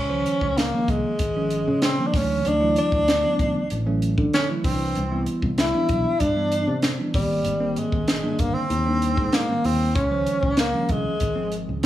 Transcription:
Already playing: fretless electric bass C#2, tenor saxophone C#4
0.09 tine electric piano D#3 F3 G#3 C5
0.26 closed hi-hat
0.41 fretless electric bass C#2, kick
0.58 tenor saxophone A#3, snare, closed hi-hat
0.73 tine electric piano D#3 F3 G#3 A#3
0.88 fretless electric bass C2, tenor saxophone G#3, kick, closed hi-hat
1.19 fretless electric bass G#1, kick, closed hi-hat
1.36 tine electric piano D#3 F3 G#3 C#4
1.50 closed hi-hat
1.67 fretless electric bass C#3
1.82 tenor saxophone C4, snare, closed hi-hat
1.98 tine electric piano D#3 F3 G#3 A#3
2.07 tenor saxophone D4
2.14 fretless electric bass D2, tine electric piano E3 F#3 A3 C#4, tenor saxophone C#4, kick, snare, open hi-hat
2.45 fretless electric bass D2, tenor saxophone D4, closed hi-hat
2.61 tine electric piano E3 F#3 A3 E4
2.76 tenor saxophone D4, closed hi-hat
2.92 fretless electric bass D2, kick
3.08 snare, closed hi-hat
3.23 tine electric piano E3 F#3 A3 B3
3.39 fretless electric bass C#2, kick, closed hi-hat
3.70 fretless electric bass A1, closed hi-hat
3.86 tine electric piano E3 F#3 A3 C#4
4.02 closed hi-hat
4.18 fretless electric bass D3, kick
4.34 tenor saxophone C#4, snare, closed hi-hat
4.49 tine electric piano E3 F#3 A3 E4
4.64 fretless electric bass C2, tine electric piano E3 G3 D4 B4, tenor saxophone C4, kick, open hi-hat
4.95 fretless electric bass C2, closed hi-hat
5.11 tine electric piano E3 G3 B3 E4
5.26 closed hi-hat
5.42 fretless electric bass C2, kick
5.58 tenor saxophone E4, snare, closed hi-hat
5.74 tine electric piano E3 G3 B3 D4
5.89 fretless electric bass B1, kick, closed hi-hat
6.20 fretless electric bass G2, tenor saxophone D4, kick, closed hi-hat
6.36 tine electric piano E3 G3 B3 D4
6.52 closed hi-hat
6.68 fretless electric bass C3
6.82 snare, closed hi-hat
6.99 tine electric piano E3 G3 B3 D4
7.14 fretless electric bass G#1, tine electric piano D#3 G3 A#3 C4, tenor saxophone G3, kick, open hi-hat
7.45 fretless electric bass G#1, closed hi-hat
7.60 tine electric piano D#3 G3 A#3 C4
7.76 tenor saxophone G#3, closed hi-hat
7.92 fretless electric bass G#1, kick
8.08 snare, closed hi-hat
8.23 tine electric piano D#3 G3 A#3 D4
8.39 fretless electric bass G1, tenor saxophone A#3, kick, closed hi-hat
8.54 tenor saxophone C4
8.70 fretless electric bass D#2, closed hi-hat
8.86 tine electric piano D#3 G3 A#3 D4
9.02 closed hi-hat
9.17 fretless electric bass G#2, kick
9.33 tenor saxophone A#3, snare, closed hi-hat
9.49 tine electric piano D#3 G3 A#3 C4
9.64 fretless electric bass D#2, tenor saxophone C4, open hi-hat
9.95 fretless electric bass C#2, tenor saxophone C#4, kick, closed hi-hat
10.11 tine electric piano D#3 F3 G#3 C5
10.26 closed hi-hat
10.43 fretless electric bass C#2, kick
10.57 tenor saxophone A#3, snare, closed hi-hat
10.73 tine electric piano D#3 F3 G#3 C#4
10.89 fretless electric bass C2, tenor saxophone G#3, kick, closed hi-hat
11.20 fretless electric bass G#1, kick, closed hi-hat
11.36 tine electric piano D#3 F3 G#3 C4
11.52 closed hi-hat
11.69 fretless electric bass C#2

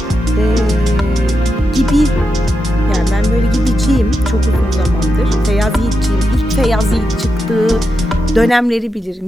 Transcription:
Already playing: synth drone D#3 A#3 C#4 F4 G4 C5
0.10 analog synth bass A#1, steel tongue drum F3, kick, open hi-hat, shaker
0.27 steel tongue drum D#4, open hi-hat, shaker
0.39 synth drone G#4
0.56 felt piano F3 A#3 D#4 G#4, shaker
0.69 steel tongue drum D#3, open hi-hat, shaker
0.86 open hi-hat, shaker
0.99 steel tongue drum C4, snare, udu
1.16 open hi-hat, shaker
1.29 open hi-hat, shaker
1.46 steel tongue drum G#3, open hi-hat, shaker
1.59 analog synth bass F1, steel tongue drum D#4, kick
1.76 steel tongue drum F3, shaker
1.88 steel tongue drum D#3, snare, open hi-hat, shaker
2.05 open hi-hat, shaker
2.16 felt piano F3 A#3 D#4 G#4, udu
2.35 shaker
2.47 analog synth bass G#1, steel tongue drum F3, synth drone G#3, kick, open hi-hat, shaker
2.65 open hi-hat, shaker
2.78 steel tongue drum D#4, synth drone G4
2.93 felt piano F3 A#3 D#4 G#4, shaker
3.07 open hi-hat, shaker
3.21 steel tongue drum F3, synth drone D#5, open hi-hat, shaker
3.54 steel tongue drum D#4, open hi-hat, shaker
3.67 steel tongue drum F3, open hi-hat, shaker
3.83 steel tongue drum A#3, open hi-hat, shaker
3.96 analog synth bass C2, kick
4.13 kick, shaker
4.26 snare, open hi-hat, shaker
4.43 open hi-hat, shaker
4.53 felt piano F3 A#3 D#4, kick, udu
4.57 felt piano G4
4.72 shaker
4.85 analog synth bass G#1, steel tongue drum F3, kick, open hi-hat, shaker
4.94 synth drone D#4
5.02 steel tongue drum D#4, open hi-hat, shaker
5.31 felt piano F3 A#3 D#4 G4, shaker
5.45 steel tongue drum D#3, open hi-hat, shaker
5.62 open hi-hat, shaker
5.68 synth drone A#4
5.74 analog synth bass G#1, steel tongue drum C4, snare, udu
5.92 open hi-hat, shaker
6.04 open hi-hat, shaker
6.21 steel tongue drum G#3, open hi-hat, shaker
6.34 steel tongue drum D#4, kick
6.51 steel tongue drum F3, shaker
6.63 steel tongue drum D#3, snare, open hi-hat, shaker
6.81 open hi-hat, shaker
6.91 felt piano F3 A#3 D#4, udu
6.96 felt piano G4
7.10 shaker
7.23 synth drone D#3, steel tongue drum F3, kick, open hi-hat, shaker
7.40 synth drone A#3 F4, open hi-hat, shaker
7.53 steel tongue drum D#4
7.58 synth drone C#4
7.69 analog synth bass D#1, felt piano F3 A#3 D#4 G4, open hi-hat, shaker
7.82 open hi-hat, shaker
7.99 steel tongue drum F3, open hi-hat, shaker
8.11 analog synth bass D#1, snare, udu
8.28 steel tongue drum D#4, open hi-hat, shaker
8.42 steel tongue drum F3

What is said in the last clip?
e, gibi yani ben böyle gibiciyim çok uzun zamandır. Feyyaz Yiğitçiyim. İlk Feyyaz Yiğit çıktığı dönemleri bilirim.